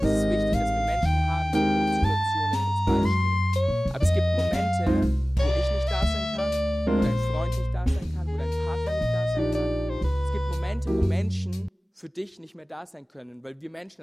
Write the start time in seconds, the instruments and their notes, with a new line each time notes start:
0.02 upright bass G#1, grand piano G#3 C4 D#4 G4 A#4, soprano saxophone D#5, open hi-hat
0.52 upright bass A1, soprano saxophone F5, closed hi-hat
0.87 open hi-hat
1.03 upright bass D#2, soprano saxophone G5, open hi-hat
1.53 grand piano G#3 C4 D#4 G4 A#4, soprano saxophone G5, closed hi-hat
1.87 open hi-hat
2.02 upright bass G2, soprano saxophone A5, open hi-hat
2.53 soprano saxophone A#5, snare, closed hi-hat
2.87 grand piano G#3 C#4 E4 F#4 A#4, kick, open hi-hat
3.02 upright bass F#2, soprano saxophone C6, open hi-hat
3.53 soprano saxophone C#5, closed hi-hat
3.68 upright bass A#2
3.85 upright bass C3, open hi-hat
4.00 upright bass F2, soprano saxophone D5, open hi-hat
4.05 soprano saxophone D#5
4.38 snare
4.52 upright bass F#2, soprano saxophone F5, snare, closed hi-hat
4.86 grand piano G#3 C4 D#4 F4 C5, kick, open hi-hat
5.02 upright bass C2, open hi-hat
5.37 soprano saxophone D5, kick, crash
5.87 soprano saxophone E5, open hi-hat
6.02 upright bass D2, open hi-hat
6.38 soprano saxophone D5
6.52 closed hi-hat
6.87 grand piano G#3 C4 D4 F4 A#4, soprano saxophone C5
7.02 upright bass A#1, open hi-hat
7.52 closed hi-hat
7.86 upright bass D2, snare
8.02 upright bass D#2, open hi-hat
8.27 soprano saxophone G#4
8.38 soprano saxophone A#4
8.52 closed hi-hat
8.86 soprano saxophone D#5, open hi-hat
9.01 upright bass A#1, open hi-hat
9.36 grand piano F3 D4 D#4 G4, soprano saxophone D5
9.52 soprano saxophone D5, closed hi-hat
9.89 soprano saxophone C5
10.01 upright bass C#2, soprano saxophone B4, open hi-hat
10.52 closed hi-hat
10.87 grand piano F#3 A#3 E4 G4, open hi-hat
11.01 upright bass F#2, open hi-hat
11.53 closed hi-hat